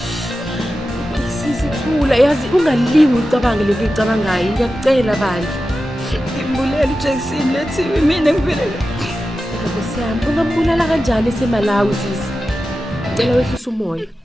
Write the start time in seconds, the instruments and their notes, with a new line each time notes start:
0.03 fingered electric bass A#1, overdriven electric guitar A#2 F3 A#3, closed hi-hat
0.31 lead electric guitar C5, closed hi-hat
0.46 fingered electric bass A#1, snare
0.59 overdriven electric guitar A#2 F3 A#3, snare, closed hi-hat
0.88 fingered electric bass F1, overdriven electric guitar A#2 F3 A#3, closed hi-hat
1.15 overdriven electric guitar A#2 F3 A#3, fingered electric bass A#2, lead electric guitar D5, kick, closed hi-hat
1.43 lead electric guitar E5, closed hi-hat
1.59 fingered electric bass C2, kick
1.72 overdriven electric guitar A#2 F3 A#3, lead electric guitar C5, snare, closed hi-hat
2.01 overdriven electric guitar D2 A2 D3, fingered electric bass D2, kick, closed hi-hat
2.29 fingered electric bass D2, overdriven electric guitar D2 A2 D3, closed hi-hat
2.59 lead electric guitar C5, closed hi-hat
2.72 fingered electric bass D3
2.86 overdriven electric guitar D2 A2 D3, snare, closed hi-hat
3.14 fingered electric bass D2, overdriven electric guitar D2 A2 D3, closed hi-hat
3.22 lead electric guitar A#4
3.43 fingered electric bass D2, overdriven electric guitar D2 A2 D3, lead electric guitar D5, kick, closed hi-hat
3.70 fingered electric bass E2, lead electric guitar D5, closed hi-hat
3.86 kick
3.99 overdriven electric guitar D2 A2 D3, fingered electric bass D2, snare, closed hi-hat
4.27 fingered electric bass C2, overdriven electric guitar D2 A2 D3, lead electric guitar F5, closed hi-hat
4.56 fingered electric bass C2, overdriven electric guitar C3 G3 C4, lead electric guitar G5, kick, closed hi-hat
4.84 closed hi-hat
4.99 fingered electric bass C2
5.13 overdriven electric guitar C3 G3 C4, lead electric guitar E5, snare, closed hi-hat
5.41 fingered electric bass G1, overdriven electric guitar C3 G3 C4, lead electric guitar D5, closed hi-hat
5.69 overdriven electric guitar C3 G3 C4, fingered electric bass C3, lead electric guitar C5, kick, closed hi-hat
5.98 closed hi-hat
6.12 fingered electric bass E2, kick
6.25 overdriven electric guitar C3 G3 C4, snare, closed hi-hat
6.53 fingered electric bass G1, overdriven electric guitar C3 G3 C4, lead electric guitar G5, closed hi-hat
6.82 fingered electric bass F1, overdriven electric guitar F2 C3 F3, lead electric guitar A5, kick, closed hi-hat
7.12 closed hi-hat
7.24 fingered electric bass F2
7.39 overdriven electric guitar F2 C3 F3, lead electric guitar F5, snare, closed hi-hat
7.67 fingered electric bass F1, overdriven electric guitar F2 C3 F3, lead electric guitar E5, closed hi-hat
7.96 fingered electric bass F1, overdriven electric guitar F2 C3 F3, lead electric guitar D5, kick, closed hi-hat
8.24 closed hi-hat
8.38 fingered electric bass A1, kick
8.52 overdriven electric guitar F2 C3 F3, snare, closed hi-hat
8.80 fingered electric bass A#1, overdriven electric guitar A#2 F3 A#3, kick, closed hi-hat
9.08 fingered electric bass A#1, overdriven electric guitar A#2 F3 A#3, closed hi-hat
9.38 lead electric guitar C5, closed hi-hat
9.51 fingered electric bass A#1, snare
9.65 overdriven electric guitar A#2 F3 A#3, snare, closed hi-hat
9.93 fingered electric bass F1, overdriven electric guitar A#2 F3 A#3, closed hi-hat
10.21 overdriven electric guitar A#2 F3 A#3, fingered electric bass A#2, lead electric guitar D5, kick, closed hi-hat
10.50 lead electric guitar F5, closed hi-hat
10.65 fingered electric bass G1, kick
10.78 overdriven electric guitar A#2 F3 A#3, lead electric guitar E5, snare, closed hi-hat
11.07 fingered electric bass C2, overdriven electric guitar C3 G3 C4, kick, closed hi-hat
11.35 fingered electric bass C2, overdriven electric guitar C3 G3 C4, closed hi-hat
11.63 lead electric guitar C5, closed hi-hat
11.78 fingered electric bass C3
11.92 overdriven electric guitar C3 G3 C4, snare, closed hi-hat
12.20 fingered electric bass C2, overdriven electric guitar C3 G3 C4, closed hi-hat
12.42 lead electric guitar C5
12.49 fingered electric bass C2, overdriven electric guitar C3 G3 C4, lead electric guitar D5, kick, snare
12.63 snare
12.91 fingered electric bass E2, high tom
13.04 overdriven electric guitar C3 G3 C4, lead electric guitar E5, mid tom
13.32 fingered electric bass A1, overdriven electric guitar C3 G3 C4, floor tom
13.47 floor tom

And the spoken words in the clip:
Sisi thula yazi ungalingi uyicabange lento oyicabangayo. Ngiyakucela bandla. ngimbulela uJackson lethiwe mina ngivele Kodwa Nkosi yami, ungambulala kanjani eseMalawi sisi? Ngicela wehlisa umoya.